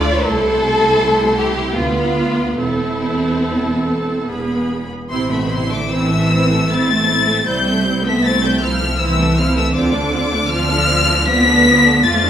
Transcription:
Already playing: D2 D3 A3 F4 D5 B5
0.25 C2 C3 A3 E4 A4 C6
1.39 G4
1.76 D2 B3 F4 B5
2.58 E1 E2 C4 E4 A4 A5
4.28 E1 E2 B3 G#4 B5
5.10 A1 C3 C4 E4 C5 C6
5.30 B2 A3 C4 A4 E5 B5
5.49 C3 C4 E4 C5 C6
5.67 D3 A3 C4 A4 E5
5.71 D6
5.88 E3 C4 E4 C5 E6
6.09 A3 C4 A4 E5
6.30 C4 E4 C5
6.49 A3 C4 A4 E5
6.70 A3 C4 E4 C5 A6
6.91 A3 C4 A4 E5
7.09 C4 E4 C5
7.27 A3 C4 A4 E5
7.47 C2 G3 C4 E4 C5 G6
7.66 A3 C4 A4 E5
7.86 C4 E4 C5
8.05 A3 B3 C4 A4 E5 B6
8.24 A3 C4 E4 C5 A6
8.43 G3 A3 C4 A4 E5 G6
8.61 F3 C4 E4 C5 F6
8.80 A3 C4 A4 E5
8.98 E3 C4 E4 C5 E6
9.19 A3 C4 A4 E5
9.37 F3 C4 E4 C5 F6
9.55 E3 A3 C4 A4 E5 E6
9.74 D2 D3 C4 F4 C5 D5 D6
9.93 A3 D4 A4 D5
10.11 C4 F4 C5 D5
10.31 A3 D4 A4 D5
10.48 F3 C4 F4 C5 D5 F6
10.69 A3 D4 A4 D5
10.88 C4 F4 C5 D5
11.07 A3 D4 A4 D5
11.27 B3 C4 F4 C5 D5 B6
11.46 A3 D4 A4 D5
11.66 C4 F4 C5 D5
11.86 A3 D4 A4 D5
12.04 F2 F3 A3 F4 D5 A6
12.24 A3 D4 A4 F5

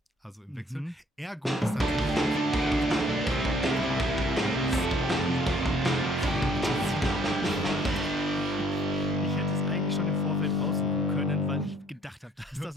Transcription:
1.45 snare
1.62 mid tom
1.80 D2 D3 A3 D4 A4 A5, kick, crash
1.98 D2, kick
2.09 G4 G5
2.16 D2 D3 A3 D4 A4 A5, snare, crash
2.35 D2 D3 A3 D4
2.46 F#4 F#5
2.53 D2 D3 A3 D4 F#4 F#5, kick, crash
2.72 D2, kick
2.82 D4 D5
2.89 D2 D3 A3 D4 D5, snare, crash
3.08 B1 D3 A3 D4
3.19 B3 B4
3.26 C2 C3 G3 C4, kick, crash
3.30 C5
3.45 C2 D4 D5, kick
3.63 C2 C3 G3 C4 E4, snare, crash
3.67 E5
3.81 C2 C3 G3 C4
4.00 C2 C3 G3 C4, kick, crash
4.18 kick
4.36 A2 C3 G3 C4, snare, crash
4.54 C2 C3 G3 C4
4.72 F1 F2 C3 F3 A4 A5, kick, crash
4.91 F1, kick
5.02 G4 G5
5.09 F1 F2 C3 F3 A4 A5, snare, crash
5.27 F1 F2 C3 F3
5.40 F4 F5
5.46 F1 F2 C3 F3 F4 F5, kick, crash
5.66 F1, kick
5.85 F1 F2 C3 F3, snare, crash
6.03 F1 F2 C3 F3
6.23 G1 G2 D3 G3 G4, kick, crash
6.27 G5
6.42 G1, kick
6.62 G1 G2 D3 G3, snare, crash
6.82 G1 G2 D3 G3
7.02 G1 G2 D3 G3, kick, snare
7.24 snare
7.43 F2 G2 D3 G3, snare
7.64 G1 G2 D3 G3, snare
7.85 G1 G2 D3, kick, crash
7.89 G3

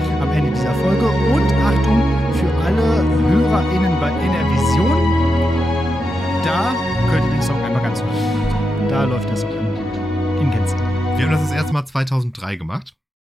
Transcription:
Already playing: D#2 D#3 F#4 B4 F#5
0.08 G#3
0.52 C#2 C#3 A#3 A#4 C#5 A#5
0.97 F#3
1.40 G#3 E4 C#5
1.85 A#3 G#5
2.29 D#2 B3 D#4 G#4 B4
2.74 F#4
3.20 B3 F#4 B4 F#5
3.68 A#3
4.17 E1 E2 G#3 C#4 G#4 C#5 B5
4.64 E4
5.10 C#4 G#4 C#5
5.56 B3 G#5
6.01 F#1 F#2 A#3 C#4 F#4 C#5 A#5
6.48 F#3
6.94 A#1 A#2 C#4 F#4
7.40 A#4 G#5
7.86 G#1 G#2 B3 D#4 B4 F#5
8.33 A#3
8.79 G#3 E4 B4 E5
9.27 C#4
9.75 F#1 F#2 B3 D#4 F#4 B4 F#5
10.75 B2

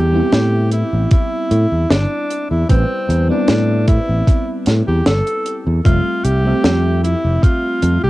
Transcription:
Already playing: E2 G3 B3 C4 E4 G4
0.12 G3 B3 C4 E4
0.32 A2, snare, closed hi-hat
0.72 E4, closed hi-hat
0.93 A1
1.11 E4, kick, closed hi-hat
1.51 A2, closed hi-hat
1.72 E2
1.90 G1 D4, snare, closed hi-hat
2.30 closed hi-hat
2.50 E2 E4
2.69 A1 G3 C4 E4 B4, kick, closed hi-hat
3.09 E2, closed hi-hat
3.28 G3 B3 C4 D4 E4, muted fingered electric bass stroke
3.48 A2, snare, closed hi-hat
3.88 E4, kick, closed hi-hat
4.09 A1
4.27 kick, closed hi-hat
4.66 A2, snare, closed hi-hat
4.87 E2 G4
5.06 G1 A4, snare, closed hi-hat
5.27 closed hi-hat
5.46 closed hi-hat
5.67 E2
5.84 F1 G3 A3 C4 F4 E5, kick, closed hi-hat
6.24 C2 G4, closed hi-hat
6.44 G3 A3 C4 E5
6.64 F2, snare, closed hi-hat
7.03 E4, closed hi-hat
7.24 F1
7.43 F4, kick, closed hi-hat
7.82 F2, closed hi-hat
8.04 C2 G4

